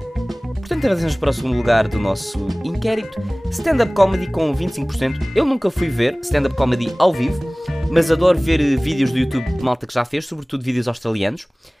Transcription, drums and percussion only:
0.01 closed hi-hat medium
0.01 muted conga medium
0.15 kick medium
0.15 snare soft
0.15 closed hi-hat soft
0.29 snare loud
0.29 high conga medium
0.43 closed hi-hat soft
0.55 kick medium
0.55 closed hi-hat medium
0.69 snare soft
0.69 closed hi-hat soft
0.82 closed hi-hat loud
0.82 muted conga medium
0.82 low conga medium
0.97 closed hi-hat soft
1.10 kick medium
1.10 snare soft
1.10 closed hi-hat medium
1.10 muted conga medium
1.24 kick medium
1.24 closed hi-hat soft
1.37 snare medium
1.37 high conga medium
1.52 kick medium
1.52 closed hi-hat soft
1.65 closed hi-hat medium
1.65 high conga medium
1.80 closed hi-hat medium
1.93 kick loud
1.93 closed hi-hat medium
1.93 muted conga soft
2.08 closed hi-hat soft
2.21 closed hi-hat medium
2.21 muted conga soft
2.35 kick medium
2.35 snare soft
2.35 closed hi-hat medium
2.49 snare loud
2.49 high conga medium
2.63 closed hi-hat soft
2.75 kick loud
2.75 closed hi-hat medium
2.90 snare soft
2.90 closed hi-hat medium
3.03 closed hi-hat medium
3.03 muted conga soft
3.30 kick medium
3.30 closed hi-hat medium
3.30 muted conga medium
3.44 kick medium
3.44 snare soft
3.44 closed hi-hat soft
3.59 snare loud
3.59 high conga medium
3.71 kick medium
3.71 snare soft
3.85 closed hi-hat medium
3.85 high conga medium
3.99 closed hi-hat medium
4.12 kick loud
4.12 closed hi-hat medium
4.39 closed hi-hat medium
4.39 muted conga soft
4.54 kick medium
4.54 snare soft
4.54 closed hi-hat medium
4.67 snare loud
4.67 high conga medium
4.81 closed hi-hat soft
4.93 kick medium
4.93 closed hi-hat medium
5.08 snare soft
5.08 closed hi-hat medium
5.20 kick loud
5.20 snare loud
5.20 crash medium
5.76 kick loud
5.76 snare loud
5.76 crash medium
6.31 kick loud
6.31 crash loud
6.31 muted conga soft
6.46 closed hi-hat soft
6.58 kick loud
6.58 closed hi-hat medium
6.58 muted conga medium
6.73 snare soft
6.73 closed hi-hat medium
6.87 snare loud
6.87 high conga medium
7.01 closed hi-hat soft
7.13 closed hi-hat medium
7.28 kick medium
7.28 snare soft
7.28 closed hi-hat soft
7.41 closed hi-hat medium
7.41 muted conga medium
7.55 closed hi-hat soft
7.68 open hi-hat medium
7.68 muted conga medium
7.83 kick loud
7.83 snare soft
7.83 closed hi-hat medium
7.97 snare loud
7.97 high conga medium
8.10 snare soft
8.10 closed hi-hat soft
8.23 closed hi-hat medium
8.23 high conga medium
8.37 kick medium
8.37 closed hi-hat medium
8.50 kick loud
8.50 closed hi-hat medium
8.50 muted conga soft
8.65 closed hi-hat soft
8.77 kick loud
8.77 closed hi-hat medium
8.77 muted conga medium
8.92 snare soft
8.92 closed hi-hat soft
9.05 snare loud
9.05 high conga medium
9.20 closed hi-hat soft
9.32 closed hi-hat medium
9.46 kick loud
9.46 snare soft
9.46 closed hi-hat medium
9.59 closed hi-hat loud
9.59 muted conga medium
9.59 low conga medium

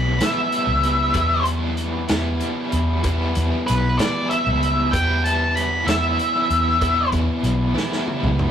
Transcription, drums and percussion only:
0.21 snare loud
0.21 closed hi-hat medium
0.52 closed hi-hat medium
0.83 closed hi-hat medium
1.14 kick loud
1.14 closed hi-hat medium
1.45 closed hi-hat medium
1.77 closed hi-hat medium
2.09 snare loud
2.09 closed hi-hat medium
2.40 closed hi-hat medium
2.72 closed hi-hat medium
3.04 kick loud
3.04 closed hi-hat medium
3.35 closed hi-hat medium
3.68 closed hi-hat medium
3.99 snare loud
3.99 closed hi-hat medium
4.31 closed hi-hat medium
4.63 closed hi-hat medium
4.93 kick loud
4.93 closed hi-hat loud
5.25 closed hi-hat medium
5.57 closed hi-hat medium
5.88 snare loud
5.88 closed hi-hat medium
6.19 closed hi-hat medium
6.50 closed hi-hat medium
6.81 kick loud
6.81 closed hi-hat medium
7.12 kick medium
7.12 closed hi-hat medium
7.44 closed hi-hat medium
7.77 snare medium
7.92 snare medium
8.07 high tom medium
8.24 mid tom medium
8.39 mid tom medium

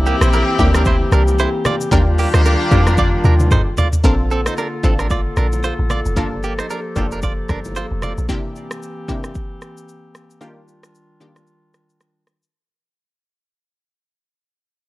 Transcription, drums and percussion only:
0.06 low bongo soft
0.06 shaker medium
0.21 cross-stick loud
0.21 shaker medium
0.33 high bongo medium
0.33 shaker medium
0.59 kick medium
0.59 low bongo medium
0.59 shaker medium
0.74 cross-stick loud
0.74 low bongo medium
0.74 shaker medium
0.85 kick loud
0.85 low conga medium
0.85 shaker medium
1.12 cross-stick medium
1.12 shaker medium
1.28 low bongo medium
1.28 shaker medium
1.39 high bongo medium
1.39 shaker medium
1.65 cross-stick loud
1.65 high bongo medium
1.65 low conga medium
1.65 shaker medium
1.81 shaker medium
1.92 kick loud
1.92 low conga medium
1.92 shaker medium
2.18 open hi-hat medium
2.18 low bongo medium
2.18 shaker medium
2.34 cross-stick loud
2.34 shaker medium
2.45 high bongo medium
2.45 shaker medium
2.71 kick medium
2.71 low bongo medium
2.71 shaker medium
2.87 cross-stick medium
2.87 low bongo medium
2.87 shaker medium
2.97 kick loud
2.97 high tom medium
2.97 low conga medium
2.97 shaker medium
3.24 mid tom medium
3.24 shaker medium
3.40 mid tom medium
3.40 low bongo medium
3.40 shaker medium
3.51 kick medium
3.51 mid tom medium
3.51 high bongo medium
3.51 shaker medium
3.77 floor tom loud
3.77 high bongo medium
3.77 low conga medium
3.77 shaker medium
3.93 floor tom loud
3.93 shaker medium
4.04 kick loud
4.04 low conga medium
4.04 shaker medium
4.31 shaker soft
4.46 cross-stick loud
4.46 shaker medium
4.58 high bongo medium
4.58 shaker medium
4.84 kick medium
4.84 low bongo medium
4.84 shaker medium
4.99 cross-stick medium
4.99 shaker medium
5.10 kick medium
5.10 low conga medium
5.10 shaker medium
5.37 cross-stick medium
5.37 shaker soft
5.52 low bongo medium
5.52 shaker medium
5.64 high bongo medium
5.64 shaker medium
5.90 cross-stick medium
5.90 low conga medium
5.90 shaker medium
6.06 shaker medium
6.17 kick loud
6.17 low conga medium
6.17 shaker medium
6.43 shaker medium
6.59 cross-stick loud
6.59 shaker medium
6.70 high bongo medium
6.70 shaker medium
6.96 kick medium
6.96 low bongo medium
6.96 shaker medium
7.11 shaker medium
7.22 kick medium
7.22 low conga medium
7.22 shaker medium
7.49 kick medium
7.49 cross-stick medium
7.49 shaker soft
7.64 low bongo medium
7.64 shaker medium
7.76 high bongo medium
7.76 shaker medium
8.02 cross-stick medium
8.02 low conga medium
8.02 shaker medium
8.18 shaker medium
8.29 kick loud
8.29 shaker medium
8.56 shaker soft
8.71 cross-stick loud
8.71 shaker medium
8.82 shaker medium
9.08 kick medium
9.08 shaker medium
9.24 cross-stick medium
9.24 shaker medium
9.35 kick medium
9.35 shaker medium
9.62 cross-stick medium
9.62 shaker soft
9.77 shaker medium
9.88 shaker medium
10.15 cross-stick medium
10.15 shaker medium
10.30 shaker medium
10.41 shaker medium
10.68 shaker soft
10.83 cross-stick loud
10.83 shaker medium
10.95 shaker medium
11.21 shaker medium
11.36 cross-stick medium
11.36 shaker medium
11.47 shaker medium
11.74 cross-stick medium
11.74 shaker soft
11.90 shaker medium
12.01 cross-stick medium
12.01 shaker medium
12.27 cross-stick medium
12.27 shaker medium
12.43 shaker medium

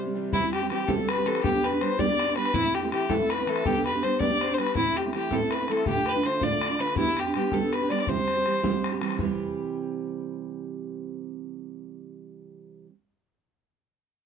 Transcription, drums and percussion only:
0.32 bodhran medium
0.53 bodhran medium
0.70 bodhran medium
0.88 bodhran medium
1.09 bodhran medium
1.26 bodhran medium
1.35 bodhran medium
1.44 bodhran medium
1.64 bodhran medium
1.81 bodhran medium
1.99 bodhran loud
2.19 bodhran medium
2.36 bodhran medium
2.45 bodhran medium
2.54 bodhran medium
2.75 bodhran medium
2.92 bodhran medium
3.10 bodhran loud
3.30 bodhran medium
3.47 bodhran medium
3.56 bodhran medium
3.65 bodhran medium
3.86 bodhran medium
4.03 bodhran medium
4.20 bodhran medium
4.41 bodhran medium
4.58 bodhran medium
4.67 bodhran medium
4.75 bodhran medium
4.96 bodhran medium
5.13 bodhran medium
5.31 bodhran medium
5.51 bodhran medium
5.68 bodhran medium
5.77 bodhran soft
5.86 bodhran medium
6.06 bodhran medium
6.23 bodhran medium
6.41 bodhran medium
6.61 bodhran medium
6.79 bodhran medium
6.87 bodhran medium
6.96 bodhran medium
7.17 bodhran medium
7.34 bodhran medium
7.52 bodhran medium
7.73 bodhran medium
7.90 bodhran medium
7.99 bodhran soft
8.07 bodhran medium
8.28 bodhran medium
8.46 bodhran medium
8.64 bodhran medium
8.84 bodhran medium
9.01 bodhran medium
9.10 bodhran medium
9.19 bodhran medium

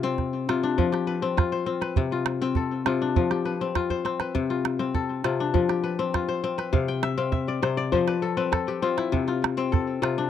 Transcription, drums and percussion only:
0.18 calabash thump medium
0.18 calabash click soft
0.49 calabash click medium
0.79 calabash thump medium
0.79 calabash click soft
0.94 calabash click soft
1.38 calabash thump medium
1.38 calabash click medium
1.82 calabash click medium
1.96 calabash thump medium
2.26 calabash click medium
2.55 calabash thump medium
2.86 calabash click medium
3.16 calabash thump medium
3.31 calabash click soft
3.45 calabash click soft
3.75 calabash thump medium
3.75 calabash click medium
3.90 calabash thump soft
4.06 calabash click soft
4.20 calabash click soft
4.35 calabash thump medium
4.51 calabash click soft
4.65 calabash click medium
4.94 calabash thump medium
4.94 calabash click soft
5.24 calabash click medium
5.55 calabash thump medium
5.55 calabash click soft
5.69 calabash click soft
6.14 calabash thump medium
6.14 calabash click medium
6.59 calabash click soft
6.73 calabash thump medium
6.89 calabash click soft
7.03 calabash click medium
7.32 calabash thump medium
7.32 calabash click soft
7.63 calabash click medium
7.93 calabash thump medium
7.93 calabash click soft
8.08 calabash click medium
8.53 calabash thump medium
8.53 calabash click medium
8.98 calabash click medium
9.13 calabash thump medium
9.28 calabash click soft
9.44 calabash click medium
9.73 calabash thump medium
9.73 calabash click soft
10.03 calabash click medium

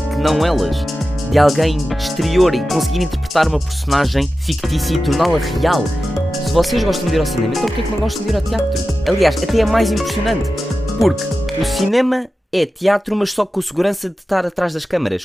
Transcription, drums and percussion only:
0.28 cabasa medium
0.40 kick loud
0.40 cabasa medium
0.58 cabasa soft
0.88 cabasa medium
1.01 kick medium
1.01 cabasa medium
1.18 cabasa soft
1.49 cabasa medium
1.62 kick medium
1.62 cabasa medium
1.79 cabasa soft
2.10 cabasa medium
2.22 kick loud
2.22 cabasa medium
2.40 cabasa soft
2.70 cabasa medium
2.83 kick loud
2.83 cabasa medium
3.00 cabasa soft
3.31 cabasa medium
3.43 kick medium
3.43 cabasa medium
3.61 cabasa soft
3.91 cabasa medium
4.04 kick medium
4.04 cabasa medium
4.22 cabasa soft
4.52 cabasa medium
4.64 kick loud
4.64 cabasa medium
4.82 cabasa soft
5.13 cabasa medium
5.25 finger snap medium
5.25 kick loud
5.25 cabasa medium
5.43 cabasa soft
5.73 cabasa medium
5.86 kick medium
5.86 cabasa soft
6.04 cabasa soft
6.34 cabasa medium
6.46 kick medium
6.46 cabasa medium
6.64 finger snap medium
6.64 cabasa soft
6.95 cabasa medium
7.07 kick medium
7.07 cabasa medium
7.25 cabasa soft
7.55 cabasa medium
7.68 finger snap medium
7.68 kick medium
7.68 cabasa soft
7.85 cabasa soft
8.15 cabasa medium
8.28 kick loud
8.28 cabasa soft
8.46 cabasa soft
8.76 cabasa medium
8.89 kick medium
8.89 cabasa medium
9.07 finger snap medium
9.07 cabasa soft
9.37 cabasa medium
9.49 kick medium
9.49 cabasa soft
9.67 cabasa soft
9.97 cabasa medium
10.10 finger snap medium
10.10 kick medium
10.10 cabasa medium
10.28 cabasa soft
10.58 cabasa medium
10.70 kick medium
10.70 cabasa soft
10.88 cabasa soft
11.18 cabasa medium
11.31 kick medium
11.31 cabasa medium
11.49 finger snap medium
11.49 cabasa soft
11.79 cabasa medium

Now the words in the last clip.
que não elas. De alguém exterior e conseguir interpretar uma personagem fictícia e torná-la real. Se vocês gostam de ir ao cinema, então porquê é que não gostam de ir ao teatro? Aliás, até é mais impressionante. Porque o cinema é teatro, mas só com a segurança de estar atrás das câmaras.